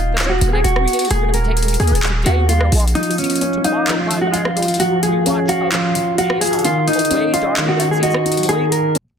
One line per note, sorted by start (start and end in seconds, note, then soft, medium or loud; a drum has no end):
0.00 0.20 D#1 loud
0.00 0.28 F4 medium
0.18 0.31 C#1 loud
0.18 clap loud
0.18 closed hi-hat medium
0.29 0.41 D#1 loud
0.29 0.51 F#4 medium
0.41 0.63 D#1 loud
0.41 closed hi-hat medium
0.53 0.64 G#4 medium
0.64 0.87 D#1 loud
0.64 1.08 F#4 medium
0.64 closed hi-hat medium
0.76 cross-stick medium
0.88 closed hi-hat medium
0.93 closed hi-hat medium
0.99 closed hi-hat medium
1.05 closed hi-hat medium
1.11 1.77 D#1 loud
1.11 1.32 G#4 loud
1.11 closed hi-hat medium
1.34 1.77 A#4 medium
1.34 closed hi-hat medium
1.57 closed hi-hat medium
1.63 closed hi-hat medium
1.68 closed hi-hat medium
1.74 closed hi-hat medium
1.80 1.91 D#2 loud
1.80 2.01 G#4 medium
1.80 closed hi-hat soft
1.87 2.25 D#1 loud
1.87 closed hi-hat medium
1.95 closed hi-hat medium
2.03 clap loud
2.03 closed hi-hat medium
2.26 2.70 D#2 loud
2.26 2.48 F#4 medium
2.26 closed hi-hat medium
2.49 2.70 F4 medium
2.49 closed hi-hat medium
2.61 cross-stick medium
2.72 2.94 A#1 loud
2.72 closed hi-hat soft
2.72 open hi-hat medium
2.80 closed hi-hat soft
2.88 closed hi-hat medium
2.95 3.17 F3 loud
2.95 3.17 D#4 loud
2.95 closed hi-hat medium
3.03 closed hi-hat medium
3.11 closed hi-hat medium
3.18 3.86 F3 medium
3.18 3.62 C#4 medium
3.18 closed hi-hat medium
3.24 closed hi-hat medium
3.30 closed hi-hat medium
3.36 closed hi-hat medium
3.41 4.57 C#4 medium
3.41 closed hi-hat medium
3.64 3.97 D#4 medium
3.64 4.32 F5 medium
3.64 closed hi-hat medium
3.87 4.09 F3 medium
3.87 clap loud
3.87 closed hi-hat medium
3.99 4.20 F4 medium
4.11 4.78 F3 medium
4.11 closed hi-hat medium
4.22 4.33 F#4 medium
4.33 4.77 F4 medium
4.33 5.48 F5 loud
4.33 closed hi-hat medium
4.45 cross-stick medium
4.57 5.72 F4 medium
4.57 closed hi-hat medium
4.62 closed hi-hat medium
4.68 closed hi-hat medium
4.74 closed hi-hat medium
4.80 5.01 F3 loud
4.80 5.01 F#4 loud
4.80 closed hi-hat medium
5.03 5.71 F3 medium
5.03 5.46 G#4 medium
5.03 closed hi-hat medium
5.26 6.41 C#4 medium
5.26 closed hi-hat medium
5.49 5.70 F#4 medium
5.49 6.17 F5 loud
5.49 closed hi-hat medium
5.72 5.94 F3 medium
5.72 6.15 F4 medium
5.72 clap loud
5.72 closed hi-hat medium
5.95 6.64 F3 medium
5.95 closed hi-hat medium
6.18 6.40 F#4 medium
6.18 6.64 F5 loud
6.18 closed hi-hat medium
6.30 cross-stick loud
6.41 6.64 F4 medium
6.41 6.63 G#4 medium
6.41 closed hi-hat medium
6.41 open hi-hat medium
6.47 closed hi-hat medium
6.53 closed hi-hat medium
6.59 closed hi-hat soft
6.65 6.86 D#3 loud
6.65 6.86 F4 loud
6.65 closed hi-hat medium
6.87 7.55 D#3 medium
6.87 7.31 D#4 medium
6.87 closed hi-hat medium
6.93 closed hi-hat medium
6.99 closed hi-hat medium
7.05 closed hi-hat medium
7.11 8.26 C#4 medium
7.11 closed hi-hat medium
7.34 7.66 F4 medium
7.34 8.01 D#5 medium
7.34 closed hi-hat medium
7.57 7.78 D#3 medium
7.57 clap loud
7.57 closed hi-hat medium
7.69 7.90 F#4 medium
7.80 8.47 D#3 medium
7.80 closed hi-hat medium
7.91 8.02 G#4 medium
8.03 8.46 F#4 medium
8.03 8.98 D#5 medium
8.03 closed hi-hat medium
8.14 cross-stick loud
8.26 8.98 D#4 medium
8.26 closed hi-hat medium
8.32 closed hi-hat medium
8.37 closed hi-hat medium
8.43 closed hi-hat medium
8.49 8.71 D#3 loud
8.49 8.70 G#4 loud
8.49 closed hi-hat medium
8.72 8.98 D#3 medium
8.72 8.98 A#4 medium
8.72 closed hi-hat medium